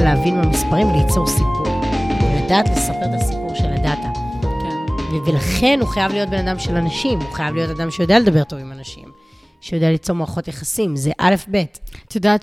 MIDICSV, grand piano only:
0, 0, Header, 1, 2, 480
1, 0, Start_track
1, 0, Tempo, 555556
1, 1905, Time_signature, 4, 2, 24, 8
1, 10689, End_track
2, 0, Start_track
2, 0, Title_t, "Grand piano"
2, 0, Program_c, 0, 0
2, 0, Note_on_c, 0, 55, 69
2, 0, Note_on_c, 0, 60, 61
2, 0, Note_on_c, 0, 63, 64
2, 0, Note_on_c, 0, 70, 78
2, 171, Control_c, 0, 64, 127
2, 701, Note_on_c, 0, 56, 68
2, 704, Note_off_c, 0, 55, 0
2, 706, Note_off_c, 0, 60, 0
2, 706, Note_on_c, 0, 61, 64
2, 708, Note_off_c, 0, 63, 0
2, 709, Note_off_c, 0, 70, 0
2, 709, Note_on_c, 0, 65, 67
2, 713, Note_on_c, 0, 71, 61
2, 716, Control_c, 0, 64, 0
2, 769, Note_on_c, 0, 72, 77
2, 780, Note_off_c, 0, 71, 0
2, 877, Control_c, 0, 64, 127
2, 1417, Note_off_c, 0, 65, 0
2, 1421, Note_off_c, 0, 72, 0
2, 1423, Note_off_c, 0, 56, 0
2, 1423, Note_on_c, 0, 57, 65
2, 1425, Note_off_c, 0, 61, 0
2, 1428, Note_on_c, 0, 63, 60
2, 1430, Note_on_c, 0, 65, 64
2, 1433, Note_on_c, 0, 72, 72
2, 1437, Control_c, 0, 64, 0
2, 1599, Control_c, 0, 64, 127
2, 1898, Note_on_c, 0, 56, 67
2, 1900, Note_off_c, 0, 65, 0
2, 1904, Note_off_c, 0, 57, 0
2, 1905, Note_on_c, 0, 61, 65
2, 1906, Note_off_c, 0, 63, 0
2, 1909, Note_off_c, 0, 72, 0
2, 1913, Note_on_c, 0, 65, 61
2, 1915, Control_c, 0, 64, 0
2, 1920, Note_on_c, 0, 70, 72
2, 2042, Control_c, 0, 64, 127
2, 3787, Note_off_c, 0, 56, 0
2, 3791, Note_off_c, 0, 61, 0
2, 3794, Note_off_c, 0, 65, 0
2, 3798, Note_off_c, 0, 70, 0
2, 3824, Note_on_c, 0, 55, 68
2, 3829, Note_on_c, 0, 60, 63
2, 3831, Note_on_c, 0, 63, 63
2, 3835, Note_on_c, 0, 70, 77
2, 3837, Control_c, 0, 64, 0
2, 3984, Control_c, 0, 64, 127
2, 4540, Note_on_c, 0, 56, 64
2, 4545, Note_off_c, 0, 55, 0
2, 4547, Note_off_c, 0, 60, 0
2, 4547, Note_on_c, 0, 61, 63
2, 4548, Note_off_c, 0, 63, 0
2, 4550, Note_off_c, 0, 70, 0
2, 4553, Note_on_c, 0, 65, 65
2, 4558, Control_c, 0, 64, 0
2, 4561, Note_on_c, 0, 72, 74
2, 4704, Control_c, 0, 64, 127
2, 5718, Note_off_c, 0, 56, 0
2, 5722, Note_off_c, 0, 61, 0
2, 5725, Note_off_c, 0, 65, 0
2, 5729, Note_off_c, 0, 72, 0
2, 5742, Note_on_c, 0, 56, 67
2, 5749, Note_on_c, 0, 61, 65
2, 5755, Note_on_c, 0, 65, 63
2, 5756, Control_c, 0, 64, 0
2, 5763, Note_on_c, 0, 70, 82
2, 5903, Control_c, 0, 64, 127
2, 7629, Note_off_c, 0, 56, 0
2, 7633, Note_off_c, 0, 61, 0
2, 7636, Note_off_c, 0, 65, 0
2, 7639, Note_off_c, 0, 70, 0
2, 7664, Note_on_c, 0, 55, 66
2, 7667, Note_on_c, 0, 60, 61
2, 7671, Note_on_c, 0, 63, 62
2, 7674, Control_c, 0, 64, 0
2, 7674, Note_on_c, 0, 70, 81
2, 7831, Control_c, 0, 64, 127
2, 8379, Note_on_c, 0, 56, 66
2, 8384, Note_off_c, 0, 55, 0
2, 8386, Note_off_c, 0, 60, 0
2, 8387, Note_on_c, 0, 61, 63
2, 8388, Note_off_c, 0, 63, 0
2, 8389, Note_off_c, 0, 70, 0
2, 8393, Note_on_c, 0, 65, 64
2, 8395, Control_c, 0, 64, 0
2, 8400, Note_on_c, 0, 72, 76
2, 8543, Control_c, 0, 64, 127
2, 9558, Note_off_c, 0, 56, 0
2, 9562, Note_off_c, 0, 61, 0
2, 9565, Note_off_c, 0, 65, 0
2, 9568, Note_off_c, 0, 72, 0
2, 9594, Control_c, 0, 64, 0
2, 10689, End_track
0, 0, End_of_file